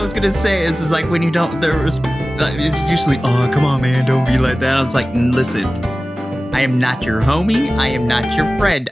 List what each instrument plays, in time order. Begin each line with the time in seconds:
Already playing: nylon-string guitar D3 B3 D4 A4, mandolin D4
0.00 flute B4
0.13 upright bass G1, nylon-string guitar B3 D4 A4, cavaquinho A4 B4 G5, flute C5, pandeiro
0.34 upright bass D2, nylon-string guitar G3 B3 D4 A4, cavaquinho D4 A4 B4 G5, flute D5, pandeiro
0.51 cavaquinho A4 B4 G5, pandeiro
0.66 nylon-string guitar B3 D4 A4, cavaquinho D4 A4 B4 G5, flute B4, pandeiro
0.82 cavaquinho A4 B4 G5, flute B4, pandeiro
0.87 flute A4
1.03 upright bass G2, nylon-string guitar D3, flute G4, pandeiro
1.21 nylon-string guitar B3 D4 A4, cavaquinho A4 B4 G5, pandeiro
1.35 cavaquinho D4 A4 B4 G5, flute E4, pandeiro
1.51 upright bass D2, nylon-string guitar G3 D4 E4, cavaquinho A4 B4 G5, pandeiro
1.71 upright bass C2, nylon-string guitar C3, cavaquinho D4 G4 C5 E5, pandeiro
1.89 cavaquinho G4 C5 E5, pandeiro
2.04 nylon-string guitar G3 D4 E4, mandolin A4, muted cavaquinho stroke, pandeiro
2.20 upright bass C2, cavaquinho G4 C5 E5, pandeiro
2.40 upright bass C2, nylon-string guitar G3, pandeiro
2.58 nylon-string guitar G3 D4 E4, cavaquinho G4 C5 E5, pandeiro
2.73 mandolin G4, muted cavaquinho stroke, pandeiro
2.88 upright bass E2, cavaquinho G4 C5 E5, pandeiro
3.08 upright bass F2, nylon-string guitar F3 A3 C4 G4, mandolin F4, cavaquinho A4 C5 F5 G5, pandeiro
3.26 mandolin G4, cavaquinho C5 F5 G5, pandeiro
3.41 nylon-string guitar A3 C4 G4, cavaquinho A4 C5 F5 G5, pandeiro
3.56 mandolin F4, cavaquinho C5 F5 G5, pandeiro
3.78 nylon-string guitar C3, upright bass F3, pandeiro
3.94 nylon-string guitar A3 C4 G4, mandolin E4, cavaquinho C5 F5 G5, pandeiro
4.10 cavaquinho A4 C5 F5 G5, pandeiro
4.26 upright bass C2, nylon-string guitar F3 A3 D4, mandolin D4, cavaquinho C5 F5 G5, pandeiro
4.46 upright bass F2, nylon-string guitar F2, cavaquinho D4 A4 D5 F5, pandeiro
4.64 mandolin E4, cavaquinho A4 D5 F5, pandeiro
4.79 nylon-string guitar F3 A3 D4, muted cavaquinho stroke, pandeiro
4.94 upright bass F2, mandolin D4, cavaquinho A4 D5 F5, pandeiro
5.15 upright bass F2, nylon-string guitar F2, pandeiro
5.33 nylon-string guitar F3 A3 D4, mandolin C4, cavaquinho A4 D5 F5, pandeiro
5.48 muted cavaquinho stroke, pandeiro
5.63 upright bass F2, nylon-string guitar F3 B3 D4, mandolin B3, cavaquinho A4 D5 F5, pandeiro
5.83 upright bass G2, mandolin D4, cavaquinho F4 G4 B4 D5, pandeiro
6.01 cavaquinho G4 B4 D5, pandeiro
6.16 nylon-string guitar F3 B3 D4, cavaquinho F4 G4 B4 D5, pandeiro
6.31 cavaquinho G4 B4 D5, pandeiro
6.52 nylon-string guitar D3, upright bass G3, pandeiro
6.69 nylon-string guitar F3 B3 D4, cavaquinho G4 B4 D5, pandeiro
6.84 cavaquinho F4 G4 B4 D5, pandeiro
7.00 upright bass E2, nylon-string guitar F3 A3 E4, cavaquinho G4 B4 D5, pandeiro
7.19 upright bass D2, nylon-string guitar D3, cavaquinho E4 A4 D5 F5, pandeiro
7.38 cavaquinho A4 D5 F5, pandeiro
7.53 nylon-string guitar F3 A3 E4, mandolin A4, muted cavaquinho stroke, pandeiro
7.69 upright bass D2, cavaquinho A4 D5 F5, pandeiro
7.89 upright bass D2, nylon-string guitar A2, pandeiro
8.07 nylon-string guitar F3 A3 E4, cavaquinho A4 D5 F5, pandeiro
8.22 mandolin G4, muted cavaquinho stroke, pandeiro
8.37 upright bass A1, cavaquinho A4 D5 F5, pandeiro
8.58 upright bass G1, nylon-string guitar G2 F3 B3 D4, cavaquinho F4 G4 B4 D5, pandeiro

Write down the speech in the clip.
was gonna say this is like when you don't. The resp- uh, it's usually, oh come on, man, don't be like that. I was like, listen, I am not your homie. I am not your friend.